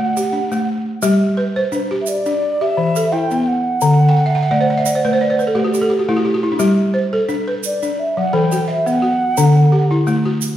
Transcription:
Already playing: balafon A3 F#4, ocarina F#5
0.17 balafon G4, shaker
0.33 balafon D4
0.52 balafon A3, shaker
1.02 balafon G3 G4, shaker
1.37 balafon B4
1.56 balafon C5
1.72 balafon D4, ocarina B4, shaker
1.91 balafon G4
2.01 ocarina E5
2.06 ocarina D5, shaker
2.26 balafon D4, shaker
2.61 balafon G4, ocarina E5
2.77 balafon E3
2.96 balafon A4, shaker
3.12 balafon E4, ocarina G5
3.31 balafon B3, shaker
3.48 ocarina F#5
3.81 balafon D3, shaker
4.09 balafon G5
4.17 balafon F#5
4.26 balafon E5
4.35 balafon F#5
4.43 balafon E5
4.51 balafon A3 D5
4.61 balafon C5
4.70 balafon D5
4.78 balafon E5
4.86 balafon D5, shaker
4.95 balafon C5
5.05 balafon A3 B4
5.13 balafon C5
5.21 balafon D5
5.30 balafon C5
5.39 balafon B4, shaker
5.47 balafon A4
5.55 balafon A3 G4
5.64 balafon F#4
5.74 balafon G4, shaker
5.81 balafon A4
5.90 balafon G4
5.99 balafon F#4
6.09 balafon A3 E4
6.16 balafon F#4
6.25 balafon G4
6.34 balafon F#4
6.43 balafon E4
6.52 balafon D4
6.59 balafon G3 G4, shaker
6.94 balafon C5
7.13 balafon A4
7.29 balafon D4, shaker
7.48 balafon B4
7.63 ocarina D5, shaker
7.83 balafon D4, shaker
7.99 ocarina E5
8.17 balafon F#3, ocarina F#5
8.33 balafon E3 A4, ocarina G5
8.52 balafon F#4, shaker
8.68 balafon E5, ocarina E5
8.86 balafon B3, ocarina F#5, shaker
9.02 balafon F#4
9.37 balafon D3 D4, shaker
9.72 balafon G4
9.91 balafon E4
10.07 balafon A3, shaker
10.25 balafon F#4
10.42 shaker

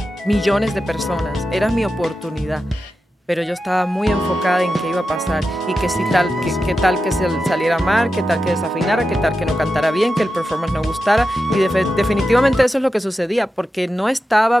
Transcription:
Already playing: grand piano A3 C#4 G#4 B4
0.01 flute F#5
0.17 flute E5, closed hi-hat
0.30 grand piano A3 C#4 G#4 B4, muted fingered electric bass stroke, kick, cross-stick, closed hi-hat, muted conga
0.51 fingered electric bass C#2, closed hi-hat
0.67 flute G#5, cross-stick, closed hi-hat, high conga
0.85 flute B5, closed hi-hat, high conga
0.98 grand piano A3 C#4 G#4 B4, closed hi-hat, high conga
1.19 kick, closed hi-hat
1.34 fingered electric bass B1, grand piano A3 C#4 E4 B4, flute A5, kick, closed hi-hat, muted conga
1.53 closed hi-hat
1.69 fingered electric bass B1, kick, closed hi-hat
1.88 closed hi-hat
2.04 cross-stick, closed hi-hat, high conga
2.22 closed hi-hat
2.37 fingered electric bass C#2, kick, closed hi-hat
2.56 closed hi-hat
2.71 kick, crash
3.40 flute F#5
3.58 flute G#5
4.06 fingered electric bass E2, grand piano F#3 D#4 E4 G#4, trombone section G#3 B3 D#4, flute C#6, kick, crash, muted conga, shaker
4.24 closed hi-hat, shaker
4.41 closed hi-hat, shaker
4.59 trombone section F#3 A3 C#4, closed hi-hat, shaker
4.74 trombone section F#3 G#3 B3, snare, high conga, shaker
4.93 closed hi-hat, shaker
5.08 trombone section F#3 A3 C#4, muted fingered electric bass stroke, closed hi-hat
5.27 fingered electric bass F#2, kick, closed hi-hat, shaker
5.42 trombone section G#3 B3 E4, flute B5, kick, closed hi-hat, muted conga, low conga, shaker
5.60 closed hi-hat, shaker
5.76 muted fingered electric bass stroke, kick, snare, closed hi-hat, muted conga, shaker
5.94 fingered electric bass A2, closed hi-hat, shaker
6.09 grand piano F#3 D#4 E4 G#4, snare, high conga, shaker
6.29 fingered electric bass B2, closed hi-hat, shaker
6.43 fingered electric bass D#2, grand piano F#3 D#4 E4 G#4, closed hi-hat, high conga
6.62 kick, closed hi-hat, shaker
6.76 grand piano F#3 D#4 E4, trombone section G#3 B3 D#4, flute B5, kick, closed hi-hat, muted conga, shaker
6.80 grand piano G4
6.86 grand piano G#4
6.94 closed hi-hat, shaker
7.11 fingered electric bass E2, flute B5, kick, closed hi-hat, shaker
7.29 trombone section F#3 A3 C#4, closed hi-hat, shaker
7.45 trombone section F#3 G#3 B3, snare, high conga, shaker
7.64 closed hi-hat, shaker
7.78 fingered electric bass F#2, trombone section F#3 A3 C#4, kick, closed hi-hat
7.97 closed hi-hat, shaker
8.13 trombone section G#3 B3 D#4, closed hi-hat, shaker
8.31 closed hi-hat, shaker
8.47 snare, closed hi-hat, muted conga, shaker
8.64 closed hi-hat, shaker
8.78 grand piano F#3 D#4 E4 G#4, trombone section F#3 G#3 B3, flute F#5, snare, high conga, shaker
9.00 fingered electric bass E2, flute G#5, closed hi-hat, shaker
9.13 fingered electric bass G#1, grand piano F#3 D#4 E4 G#4, kick, closed hi-hat, high conga
9.33 closed hi-hat, shaker
9.47 fingered electric bass A1, grand piano A3 C#4 G#4 B4, flute C#6, kick, closed hi-hat, muted conga, shaker
9.66 closed hi-hat, shaker
9.83 closed hi-hat, shaker
10.00 closed hi-hat, shaker
10.15 snare, high conga, shaker
10.35 closed hi-hat, shaker
10.49 muted fingered electric bass stroke, closed hi-hat
10.67 fingered electric bass B1, kick, closed hi-hat, shaker
10.83 flute C#6, kick, closed hi-hat, muted conga, low conga, shaker
11.01 closed hi-hat, shaker
11.17 muted fingered electric bass stroke, kick, snare, closed hi-hat, muted conga, shaker
11.35 fingered electric bass D#2, closed hi-hat, shaker
11.50 grand piano A3 C#4 G#4 B4, snare, high conga, shaker
11.70 fingered electric bass E2, closed hi-hat, shaker
11.84 fingered electric bass A1, grand piano A3 C#4 G#4 B4, closed hi-hat, high conga
12.03 kick, closed hi-hat, shaker
12.18 fingered electric bass B1, grand piano A3 C#4 E4 B4, flute B5, kick, closed hi-hat, muted conga, shaker
12.37 closed hi-hat, shaker
12.53 fingered electric bass B1, flute E6, kick, closed hi-hat, shaker

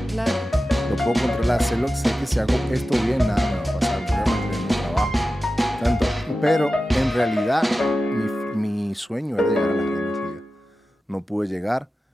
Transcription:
0.09 fingered electric bass A#1, closed hi-hat
0.26 fingered electric bass F#2, upright piano C#5, snare, closed hi-hat
0.53 fingered electric bass C#2, upright piano D#5, kick, closed hi-hat
0.70 fingered electric bass C#2, upright piano F3 G#3 C#4 C#5, kick, snare, closed hi-hat
0.98 upright piano F5, closed hi-hat
1.15 fingered electric bass C2, snare, closed hi-hat
1.28 upright piano C#5
1.43 fingered electric bass A#1, kick, closed hi-hat
1.54 upright piano E5
1.59 fingered electric bass C2, upright piano F5, kick, snare, closed hi-hat
1.87 fingered electric bass C#2, closed hi-hat
2.04 snare, closed hi-hat
2.31 fingered electric bass C2, kick, closed hi-hat
2.48 fingered electric bass C#2, upright piano F3 G#3 C#4, kick, snare, closed hi-hat
2.76 closed hi-hat
2.92 fingered electric bass C2, snare, closed hi-hat
3.20 fingered electric bass A#1, upright piano D#5, kick, closed hi-hat
3.37 fingered electric bass C2, upright piano F5, kick, snare, closed hi-hat
3.52 upright piano C#5
3.64 fingered electric bass C#2, upright piano D#5, closed hi-hat
3.81 upright piano F5, snare, closed hi-hat
4.08 fingered electric bass G1, kick, closed hi-hat
4.12 upright piano G#5
4.26 fingered electric bass G#1, upright piano D#3 G#3 C4 C6, kick, snare, closed hi-hat
4.53 snare, closed hi-hat
4.70 fingered electric bass F#1, snare, closed hi-hat
4.97 fingered electric bass F1, upright piano C6, kick, closed hi-hat
5.14 fingered electric bass F#1, upright piano G#5, kick, snare, closed hi-hat
5.41 fingered electric bass G#1, upright piano A#5, closed hi-hat
5.58 upright piano G#5, snare, closed hi-hat
5.85 fingered electric bass G1, upright piano F5, kick, closed hi-hat
6.01 fingered electric bass G#1, upright piano D#5, kick, snare, crash
6.29 upright piano D#3 G#3 C4
6.46 upright piano F5
6.73 upright piano D#5
6.90 fingered electric bass G#1, kick, snare, crash
7.19 upright piano F5
7.37 upright piano D#5
7.62 snare
7.71 snare
7.79 upright piano G#3 C#4 F4 G#4 C#5
9.38 upright piano G#3 C#4 F4 G#4 A#4
9.55 upright piano G#3 C#4 E4 G#4 C#5
9.61 upright piano F4

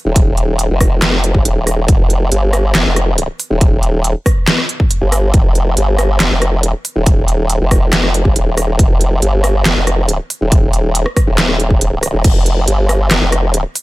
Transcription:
0.05 wobble bass D#1
0.16 kick, closed hi-hat
0.37 closed hi-hat
0.59 closed hi-hat
0.70 wobble bass F1
0.81 kick, cross-stick, open hi-hat
1.02 snare, clap, closed hi-hat
1.13 cross-stick
1.24 closed hi-hat
1.34 wobble bass G1, kick
1.45 wobble bass D#1, closed hi-hat
1.67 cross-stick, open hi-hat
1.88 wobble bass F1, kick, closed hi-hat
2.10 closed hi-hat
2.32 wobble bass G1, closed hi-hat
2.53 cross-stick, open hi-hat
2.75 wobble bass F1, snare, clap, closed hi-hat
2.86 wobble bass F1
2.96 cross-stick, closed hi-hat
3.18 closed hi-hat
3.40 open hi-hat
3.50 wobble bass D#1
3.61 kick, closed hi-hat
3.83 closed hi-hat
4.04 closed hi-hat
4.26 kick, cross-stick, open hi-hat
4.47 snare, clap, closed hi-hat
4.58 cross-stick
4.69 closed hi-hat
4.80 kick
4.91 closed hi-hat
5.01 wobble bass G1
5.12 cross-stick, open hi-hat
5.34 wobble bass F1, kick, closed hi-hat
5.55 closed hi-hat
5.77 wobble bass G1, closed hi-hat
5.99 cross-stick, open hi-hat
6.20 wobble bass F1, snare, clap, closed hi-hat
6.31 wobble bass F1
6.42 cross-stick, closed hi-hat
6.63 closed hi-hat
6.85 open hi-hat
6.96 wobble bass D#1
7.06 kick, closed hi-hat
7.28 closed hi-hat
7.50 closed hi-hat
7.60 wobble bass F1
7.71 kick, cross-stick, open hi-hat
7.93 snare, clap, closed hi-hat
8.04 cross-stick
8.14 closed hi-hat
8.25 wobble bass G1, kick
8.36 wobble bass D#1, closed hi-hat
8.57 cross-stick, open hi-hat
8.79 wobble bass F1, kick, closed hi-hat
9.01 closed hi-hat
9.22 wobble bass G1, closed hi-hat
9.44 cross-stick, open hi-hat
9.65 wobble bass F1, snare, clap, closed hi-hat
9.76 wobble bass F1
9.87 cross-stick, closed hi-hat
10.09 closed hi-hat
10.30 open hi-hat
10.41 wobble bass D#1
10.52 kick, closed hi-hat
10.73 closed hi-hat
10.95 closed hi-hat
11.06 cross-stick
11.17 kick, cross-stick, open hi-hat
11.27 wobble bass D#1
11.38 snare, clap, closed hi-hat
11.49 cross-stick
11.60 closed hi-hat
11.70 kick
11.81 closed hi-hat
12.03 cross-stick, open hi-hat
12.14 wobble bass D#1
12.24 wobble bass F1, kick, closed hi-hat, crash
12.46 closed hi-hat
12.68 wobble bass G1, closed hi-hat
12.89 cross-stick, open hi-hat
13.11 wobble bass F1, snare, clap, closed hi-hat
13.22 wobble bass F1
13.32 cross-stick, closed hi-hat
13.54 closed hi-hat
13.75 open hi-hat

